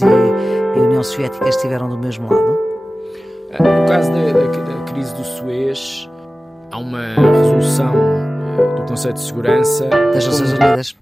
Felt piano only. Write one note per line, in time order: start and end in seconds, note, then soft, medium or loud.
0.02 3.58 G3 medium
0.02 3.60 F4 medium
0.08 3.61 A4 medium
0.08 3.63 C5 medium
3.59 7.16 E3 medium
3.59 7.18 B3 soft
3.66 7.19 G4 medium
3.66 7.21 D5 medium
7.17 10.74 D3 medium
7.17 10.76 B3 medium
7.24 9.91 F4 medium
7.24 7.32 D#5 medium
7.33 10.76 E5 medium
9.91 10.58 F4 medium
9.91 10.63 D5 medium
10.61 10.76 A4 medium
10.61 10.76 F5 loud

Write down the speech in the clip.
e, e União Soviética estiveram do mesmo lado? Ah, no caso da, da, da crise do Suez, há uma resolução uh, do Conselho de Segurança das Nações Unidas